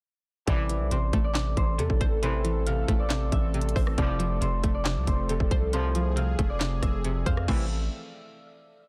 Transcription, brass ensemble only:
0.48 0.89 C2 loud
0.48 0.89 A2 loud
0.48 0.89 E3 loud
2.23 2.64 C2 loud
2.23 2.64 A2 loud
2.23 2.64 E3 loud
3.98 4.39 C2 loud
3.98 4.39 A2 loud
3.98 4.39 F3 loud
5.73 6.15 C2 medium
5.73 6.15 A2 loud
5.73 6.15 F3 loud
7.48 7.64 C2 medium
7.48 7.64 A2 medium
7.48 7.64 E3 loud

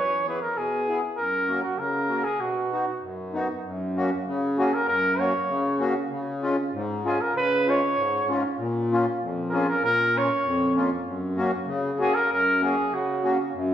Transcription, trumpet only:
0.00 0.26 C#5 medium
0.29 0.41 B4 medium
0.41 0.59 A#4 medium
0.57 1.03 G#4 medium
1.18 1.61 A#4 medium
1.63 1.80 F#4 medium
1.79 2.26 A#4 medium
2.24 2.42 G#4 medium
2.40 3.02 F#4 medium
4.58 4.75 G#4 medium
4.74 4.88 A#4 medium
4.88 5.21 A#4 loud
5.19 5.81 C#5 medium
7.07 7.23 G#4 medium
7.21 7.36 A#4 medium
7.37 7.71 B4 loud
7.69 8.31 C#5 medium
9.50 9.68 G#4 medium
9.50 9.54 A#4 medium
9.68 9.82 A#4 medium
9.84 10.19 A#4 loud
10.18 10.79 C#5 medium
12.00 12.16 G#4 medium
12.14 12.30 A#4 medium
12.33 12.62 A#4 medium
12.64 12.95 G#4 medium
12.94 13.40 F#4 medium

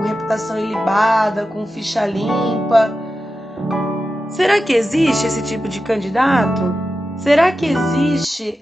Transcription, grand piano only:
0.00 2.22 A1 soft
0.00 2.23 C#3 soft
0.00 2.23 B3 soft
0.00 2.24 E4 soft
0.00 0.72 A4 medium
0.00 0.75 C#5 medium
0.73 2.24 B4 soft
0.73 2.24 E5 medium
0.73 2.25 G#5 medium
0.73 2.28 B5 medium
2.13 3.55 B1 soft
2.17 3.58 D3 soft
2.17 3.61 A3 soft
2.23 3.63 D4 soft
2.23 3.65 F#4 soft
2.28 3.66 C#5 medium
2.28 3.66 F#5 medium
2.28 3.66 A5 medium
2.28 3.70 C#6 medium
3.57 4.96 B1 soft
3.57 4.94 D3 soft
3.63 4.97 A3 soft
3.63 5.01 D4 soft
3.70 5.03 F#4 soft
3.70 5.04 D5 medium
3.70 5.04 G#5 medium
3.70 5.04 B5 medium
3.70 5.07 D6 medium
4.92 6.30 D2 soft
4.92 6.32 D3 soft
4.99 6.32 A3 soft
4.99 6.35 C#4 soft
5.06 6.37 F#4 soft
5.06 6.38 E5 medium
5.06 6.38 A5 medium
5.06 6.38 C#6 medium
5.06 6.39 E6 medium
6.26 7.64 F#2 soft
6.26 7.66 C#3 soft
6.33 7.68 A3 soft
6.33 7.69 C#4 soft
6.39 7.71 G#4 soft
6.39 7.72 E5 medium
6.39 7.72 A5 soft
6.39 7.72 C#6 soft
6.39 7.75 E6 medium
7.60 8.24 E2 soft
7.60 8.24 E3 soft
7.67 8.24 B3 soft
7.67 8.24 D4 soft
7.73 8.24 G4 soft
7.73 8.24 F#5 medium
7.73 8.24 B5 medium
7.73 8.24 D6 medium
7.73 8.24 F#6 medium

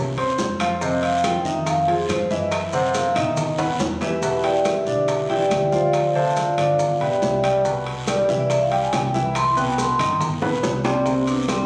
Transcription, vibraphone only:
0.82 1.02 D#5 medium
1.03 1.23 F5 medium
1.24 1.45 G5 medium
1.45 1.66 E5 medium
1.67 1.88 F5 medium
1.88 2.09 G#4 medium
2.10 2.30 C5 medium
2.31 2.51 D#5 medium
2.52 2.73 E5 medium
2.73 2.94 F#5 loud
2.95 3.16 F5 medium
3.16 3.36 E5 medium
3.37 3.58 D#5 medium
3.58 3.71 F#5 medium
4.01 4.41 E4 medium
4.01 4.41 G4 medium
4.01 4.41 B4 medium
4.01 4.41 E5 medium
4.44 4.65 G4 medium
4.44 4.65 D5 medium
4.44 4.64 E5 medium
4.44 4.65 G5 loud
4.65 5.26 E4 soft
4.65 5.26 G4 medium
4.65 5.26 B4 medium
4.65 5.26 E5 medium
5.30 5.90 G4 medium
5.30 5.72 D5 medium
5.30 5.90 E5 medium
5.30 5.90 G5 loud
5.73 6.13 F4 medium
5.73 6.13 C5 medium
5.73 6.13 D5 medium
5.73 6.12 F5 medium
6.15 6.36 A4 medium
6.15 6.36 E5 medium
6.15 6.36 F5 medium
6.15 6.36 A5 loud
6.37 6.97 F4 medium
6.37 6.77 C5 medium
6.37 6.97 D5 medium
6.37 6.97 F5 medium
7.01 7.61 G4 medium
7.01 7.61 D5 medium
7.01 7.61 E5 medium
7.01 7.61 G5 medium
8.08 8.18 D5 medium
8.19 8.29 G4 medium
8.29 8.39 B4 medium
8.40 8.50 D5 medium
8.51 8.61 E5 medium
8.61 8.71 F5 medium
8.72 8.82 G5 loud
8.83 8.93 G#5 medium
8.94 9.23 G5 medium
9.25 9.36 B5 medium
9.36 9.46 C6 loud
9.47 9.57 E5 medium
9.57 9.67 G5 loud
9.68 9.78 B5 medium
9.79 10.18 C6 medium
10.85 11.29 C4 medium
11.28 11.50 D4 medium
11.49 11.65 C4 medium

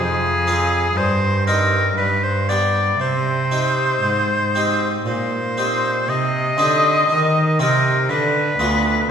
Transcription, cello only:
0.00 0.96 F2 medium
0.97 1.95 G2 medium
1.97 2.98 G2 medium
3.00 4.01 C3 medium
4.04 5.04 G#2 medium
5.07 6.06 A#2 soft
6.09 6.60 C3 medium
6.59 7.09 D3 medium
7.09 7.61 D#3 medium
7.60 8.11 C3 medium
8.09 8.58 D3 medium
8.59 9.08 D2 medium

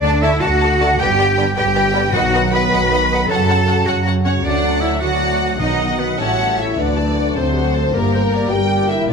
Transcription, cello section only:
0.00 0.23 D4 medium
0.24 0.43 E4 medium
0.43 0.99 F#4 loud
1.00 1.55 G4 loud
1.56 2.12 G4 loud
2.13 2.51 F#4 loud
2.53 3.28 B4 loud
3.29 3.85 A4 loud
3.87 4.05 F#4 medium
4.25 4.32 C#4 medium
4.43 4.81 D4 medium
4.81 4.89 E4 medium
5.01 5.58 F#4 medium
5.59 5.98 D#4 medium
5.99 6.07 B3 medium
6.19 6.77 C#4 medium
6.77 7.29 D2 medium
7.37 7.87 D2 medium
7.94 8.45 G2 medium
8.51 9.02 G2 medium
9.08 9.13 A#2 medium

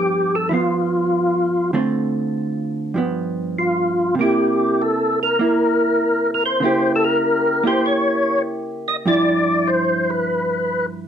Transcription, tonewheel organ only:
0.00 0.35 G4 medium
0.35 0.49 A4 medium
0.49 0.53 E4 medium
0.54 1.71 F4 medium
3.59 4.15 F4 medium
4.21 4.82 G4 medium
4.82 5.19 A4 medium
5.23 6.31 A#4 medium
6.34 6.44 A#4 medium
6.46 6.92 C5 loud
6.96 7.05 A4 medium
7.04 7.67 A#4 loud
7.67 7.86 C5 loud
7.86 8.42 C#5 medium
8.88 8.97 D#5 medium
9.08 9.70 D5 loud
9.67 10.11 C5 medium
10.10 10.86 B4 medium

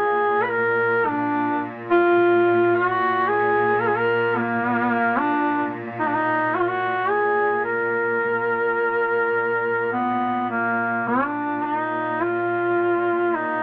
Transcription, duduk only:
0.00 0.44 G#4 medium
0.42 0.51 B4 medium
0.49 1.08 A#4 loud
1.07 1.64 D4 medium
1.91 2.77 F4 loud
2.75 3.30 F#4 medium
3.28 3.82 G#4 medium
3.80 3.89 A#4 medium
3.87 3.98 G#4 medium
3.96 4.38 A#4 medium
4.37 5.20 A#3 medium
5.18 5.75 D4 medium
5.99 6.08 D#4 medium
6.06 6.15 D4 medium
6.14 6.56 D#4 medium
6.55 6.62 F#4 medium
6.60 6.70 F4 medium
6.68 7.11 F#4 medium
7.10 7.64 G#4 medium
7.65 9.89 A#4 medium
9.92 10.47 B3 medium
10.50 11.09 A#3 medium
11.08 11.64 D4 medium
11.64 11.75 D4 medium
11.75 12.24 D#4 medium
12.22 13.36 F4 medium
13.35 13.62 D#4 medium

